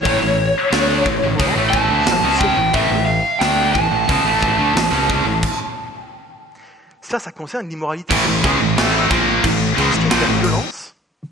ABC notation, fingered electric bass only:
X:1
M:4/4
L:1/16
Q:1/4=90
K:none
V:1 name="Fingered electric bass" clef=bass
A,,, A,,,2 z D,,2 A,,, A,,, ^C,, A,,,2 D,, A,,, C,,2 A,,, | A,,, A,,,2 z D,,2 A,,, A,,, ^C,, A,,,2 D,, A,,, C,,2 A,,, | z16 | A,,, A,,, ^C,, A,,, A,,,2 _B,,,2 A,,,2 C,, A,,, B,,, A,,,2 z |]